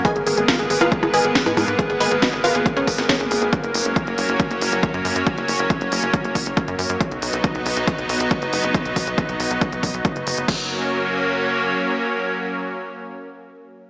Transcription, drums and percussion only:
0.05 kick loud
0.05 closed hi-hat medium
0.16 closed hi-hat soft
0.27 open hi-hat loud
0.38 closed hi-hat soft
0.48 kick loud
0.48 snare loud
0.48 closed hi-hat soft
0.59 closed hi-hat soft
0.70 open hi-hat medium
0.81 closed hi-hat soft
0.81 percussion blips medium
0.92 kick loud
0.92 closed hi-hat soft
1.03 closed hi-hat soft
1.03 percussion blips medium
1.14 open hi-hat loud
1.25 closed hi-hat soft
1.35 kick loud
1.35 snare loud
1.35 closed hi-hat medium
1.46 closed hi-hat soft
1.46 percussion blips medium
1.57 open hi-hat medium
1.57 percussion blips medium
1.68 closed hi-hat soft
1.79 kick loud
1.79 closed hi-hat soft
1.90 closed hi-hat soft
2.01 open hi-hat loud
2.12 closed hi-hat soft
2.22 kick loud
2.22 snare loud
2.22 closed hi-hat soft
2.33 closed hi-hat soft
2.44 open hi-hat medium
2.55 closed hi-hat soft
2.66 kick loud
2.66 closed hi-hat soft
2.77 closed hi-hat soft
2.87 kick medium
2.87 open hi-hat loud
2.98 snare soft
2.98 closed hi-hat soft
3.09 kick loud
3.09 snare loud
3.09 closed hi-hat soft
3.20 closed hi-hat soft
3.31 open hi-hat medium
3.42 closed hi-hat soft
3.53 kick loud
3.53 closed hi-hat soft
3.64 closed hi-hat soft
3.74 open hi-hat loud
3.85 closed hi-hat soft
3.96 kick loud
3.96 closed hi-hat soft
4.07 closed hi-hat soft
4.18 open hi-hat medium
4.29 closed hi-hat soft
4.40 kick loud
4.40 closed hi-hat soft
4.51 closed hi-hat soft
4.61 open hi-hat loud
4.72 closed hi-hat soft
4.83 kick loud
4.83 closed hi-hat soft
4.94 closed hi-hat soft
5.05 open hi-hat medium
5.16 closed hi-hat soft
5.27 kick loud
5.27 closed hi-hat soft
5.38 closed hi-hat soft
5.48 open hi-hat loud
5.59 closed hi-hat soft
5.70 kick loud
5.70 closed hi-hat soft
5.81 closed hi-hat soft
5.92 open hi-hat medium
6.03 closed hi-hat soft
6.14 kick loud
6.14 closed hi-hat soft
6.24 closed hi-hat soft
6.35 kick medium
6.35 open hi-hat loud
6.46 closed hi-hat soft
6.57 kick loud
6.57 closed hi-hat soft
6.68 closed hi-hat soft
6.79 open hi-hat medium
6.90 closed hi-hat soft
7.01 kick loud
7.01 closed hi-hat medium
7.11 closed hi-hat soft
7.22 open hi-hat medium
7.33 closed hi-hat soft
7.44 kick loud
7.44 closed hi-hat soft
7.55 closed hi-hat soft
7.66 open hi-hat medium
7.77 closed hi-hat medium
7.87 kick loud
7.87 closed hi-hat medium
7.98 closed hi-hat soft
8.09 open hi-hat medium
8.20 closed hi-hat medium
8.31 kick loud
8.31 closed hi-hat soft
8.42 closed hi-hat soft
8.53 open hi-hat medium
8.64 closed hi-hat medium
8.74 kick loud
8.74 closed hi-hat medium
8.85 closed hi-hat soft
8.96 kick medium
8.96 open hi-hat medium
9.07 closed hi-hat medium
9.18 kick loud
9.18 closed hi-hat soft
9.29 closed hi-hat soft
9.40 open hi-hat medium
9.51 closed hi-hat medium
9.61 kick loud
9.61 closed hi-hat medium
9.72 closed hi-hat soft
9.83 kick medium
9.83 open hi-hat medium
9.94 closed hi-hat soft
10.05 kick loud
10.05 closed hi-hat medium
10.16 closed hi-hat soft
10.27 open hi-hat medium
10.38 closed hi-hat soft
10.48 kick loud
10.48 crash medium

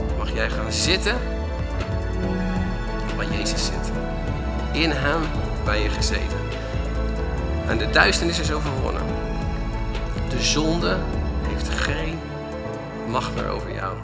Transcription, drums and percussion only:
0.09 closed hi-hat medium
0.30 closed hi-hat medium
0.52 closed hi-hat medium
0.85 kick loud
0.85 closed hi-hat medium
1.06 cross-stick medium
1.16 cross-stick medium
1.16 closed hi-hat medium
1.59 kick medium
1.70 closed hi-hat medium
1.80 snare loud
1.80 clap medium
1.92 kick loud
1.92 closed hi-hat medium
2.02 closed hi-hat medium
2.13 closed hi-hat medium
2.23 kick loud
2.23 closed hi-hat medium
2.56 kick loud
2.56 closed hi-hat medium
2.88 closed hi-hat medium
3.09 snare loud
3.09 clap medium
3.09 closed hi-hat medium
3.31 kick loud
3.42 closed hi-hat medium
3.52 closed hi-hat medium
3.73 closed hi-hat medium
3.95 closed hi-hat medium
4.28 kick loud
4.28 closed hi-hat medium
4.59 cross-stick medium
4.59 closed hi-hat medium
5.02 kick loud
5.13 closed hi-hat medium
5.23 snare loud
5.23 clap medium
5.35 kick loud
5.35 closed hi-hat medium
5.45 closed hi-hat medium
5.56 closed hi-hat medium
5.66 kick loud
5.66 closed hi-hat medium
5.99 kick loud
5.99 closed hi-hat loud
6.30 closed hi-hat medium
6.52 snare loud
6.52 clap loud
6.52 closed hi-hat medium
6.73 kick loud
6.85 closed hi-hat medium
6.95 closed hi-hat medium
7.16 closed hi-hat medium
7.38 closed hi-hat medium
7.70 kick loud
7.70 closed hi-hat loud
7.92 cross-stick medium
8.02 cross-stick medium
8.02 closed hi-hat medium
8.45 kick loud
8.56 closed hi-hat medium
8.66 snare loud
8.66 clap medium
8.77 kick loud
8.77 closed hi-hat medium
8.87 closed hi-hat medium
8.99 closed hi-hat medium
9.09 kick loud
9.09 closed hi-hat medium
9.42 kick loud
9.42 closed hi-hat medium
9.73 closed hi-hat medium
9.95 snare loud
9.95 clap loud
9.95 closed hi-hat medium
10.16 kick medium
10.28 closed hi-hat medium
10.38 closed hi-hat medium
10.59 closed hi-hat medium
10.81 closed hi-hat medium
11.13 kick loud
11.13 closed hi-hat medium
11.45 cross-stick medium
11.45 closed hi-hat medium
11.88 kick loud
11.99 closed hi-hat medium
12.52 closed hi-hat medium
12.74 closed hi-hat medium
13.16 closed hi-hat soft
13.23 closed hi-hat soft
13.31 closed hi-hat medium
13.38 snare loud
13.38 clap medium
13.59 closed hi-hat medium

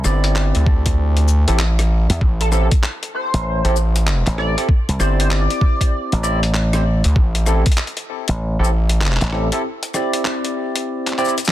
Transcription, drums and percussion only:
0.04 cross-stick soft
0.04 shaker medium
0.24 closed hi-hat medium
0.35 clap loud
0.55 closed hi-hat soft
0.66 kick loud
0.86 kick medium
0.86 closed hi-hat medium
1.17 closed hi-hat soft
1.28 shaker medium
1.48 closed hi-hat medium
1.59 clap loud
1.79 cross-stick soft
1.79 closed hi-hat medium
2.10 closed hi-hat medium
2.21 kick loud
2.41 closed hi-hat medium
2.52 cross-stick soft
2.52 shaker medium
2.71 kick loud
2.71 closed hi-hat medium
2.83 clap loud
3.03 closed hi-hat soft
3.34 closed hi-hat medium
3.65 closed hi-hat soft
3.76 shaker medium
3.96 closed hi-hat medium
4.07 clap loud
4.27 clap soft
4.27 closed hi-hat soft
4.38 cross-stick soft
4.58 closed hi-hat medium
4.69 kick loud
4.89 closed hi-hat soft
5.00 cross-stick soft
5.00 shaker medium
5.20 closed hi-hat medium
5.31 clap loud
5.50 closed hi-hat soft
5.61 kick loud
5.81 kick medium
5.81 closed hi-hat medium
6.12 closed hi-hat soft
6.24 shaker medium
6.43 closed hi-hat medium
6.54 clap loud
6.73 cross-stick medium
6.73 closed hi-hat soft
7.04 closed hi-hat medium
7.16 kick loud
7.35 closed hi-hat medium
7.46 cross-stick soft
7.46 shaker medium
7.66 kick loud
7.66 closed hi-hat medium
7.72 closed hi-hat medium
7.77 clap loud
7.77 closed hi-hat soft
7.87 closed hi-hat soft
7.97 closed hi-hat soft
8.28 closed hi-hat medium
8.64 shaker medium
8.89 closed hi-hat medium
9.01 clap loud
9.06 clap medium
9.11 clap medium
9.16 clap medium
9.21 clap soft
9.21 closed hi-hat medium
9.24 clap soft
9.27 clap soft
9.30 cross-stick soft
9.30 clap soft
9.52 closed hi-hat medium
9.83 closed hi-hat medium
9.94 cross-stick soft
9.94 shaker medium
10.13 closed hi-hat medium
10.25 clap loud
10.45 closed hi-hat soft
10.76 closed hi-hat medium
11.07 clap soft
11.07 closed hi-hat soft
11.13 clap soft
11.18 clap soft
11.18 shaker soft
11.25 clap soft
11.25 shaker soft
11.28 shaker soft
11.38 closed hi-hat medium
11.38 shaker soft
11.38 shaker medium
11.45 shaker medium

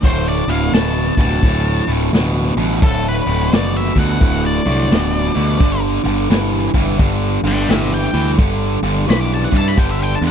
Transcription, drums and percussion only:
0.03 kick loud
0.03 open hi-hat medium
0.73 snare loud
0.73 open hi-hat medium
1.17 kick medium
1.42 kick loud
1.42 open hi-hat soft
2.13 snare loud
2.13 open hi-hat medium
2.82 kick loud
2.82 open hi-hat medium
3.51 snare loud
3.51 open hi-hat medium
3.96 kick medium
4.21 kick loud
4.21 open hi-hat medium
4.90 snare loud
4.90 open hi-hat medium
5.60 kick loud
5.60 open hi-hat medium
6.30 snare loud
6.30 open hi-hat medium
6.74 kick medium
6.99 kick loud
6.99 open hi-hat medium
7.69 snare loud
7.69 open hi-hat soft
8.39 kick loud
8.39 open hi-hat medium
9.09 snare loud
9.09 open hi-hat medium
9.52 kick medium
9.78 kick loud
9.78 open hi-hat medium

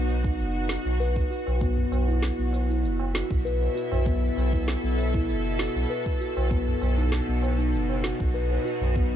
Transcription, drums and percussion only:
0.08 tabla tin medium
0.08 shaker medium
0.24 kick loud
0.24 shaker soft
0.39 shaker soft
0.69 snare medium
0.69 shaker medium
0.85 tabla na soft
0.85 shaker soft
1.01 shaker soft
1.16 kick loud
1.16 shaker soft
1.31 shaker medium
1.47 tabla na medium
1.47 shaker soft
1.61 kick loud
1.61 shaker soft
1.77 tabla ge medium
1.92 tabla na medium
1.92 shaker medium
2.09 shaker soft
2.23 snare medium
2.23 shaker soft
2.53 tabla na medium
2.53 tabla tin medium
2.53 shaker medium
2.69 tabla tin soft
2.69 shaker soft
2.85 shaker soft
2.99 tabla na medium
2.99 tabla tin medium
3.15 snare medium
3.15 shaker medium
3.31 kick loud
3.31 shaker soft
3.46 shaker soft
3.61 tabla tin medium
3.61 shaker soft
3.77 shaker medium
3.92 tabla na medium
3.92 tabla ge medium
3.92 shaker soft
4.06 kick loud
4.06 shaker soft
4.21 tabla tin soft
4.37 tabla na medium
4.37 shaker medium
4.53 kick medium
4.53 shaker soft
4.67 snare medium
4.67 tabla na soft
4.67 shaker soft
4.98 tabla tin medium
4.98 shaker medium
5.14 kick loud
5.14 shaker soft
5.29 shaker soft
5.59 snare medium
5.59 shaker medium
5.75 tabla na soft
5.75 shaker soft
5.90 shaker soft
6.06 kick medium
6.06 shaker soft
6.21 shaker medium
6.37 tabla na medium
6.37 shaker soft
6.51 kick loud
6.51 shaker soft
6.68 tabla ge medium
6.82 tabla na medium
6.82 shaker medium
6.98 shaker soft
7.12 snare medium
7.12 shaker soft
7.42 tabla na medium
7.42 tabla tin medium
7.42 shaker medium
7.60 shaker soft
7.74 shaker soft
7.89 tabla na medium
7.89 tabla tin medium
8.04 snare medium
8.04 shaker medium
8.20 kick loud
8.20 shaker soft
8.36 shaker soft
8.50 tabla tin medium
8.50 shaker soft
8.66 shaker medium
8.82 tabla na medium
8.82 tabla ge medium
8.82 shaker soft
8.96 kick loud
8.96 shaker soft

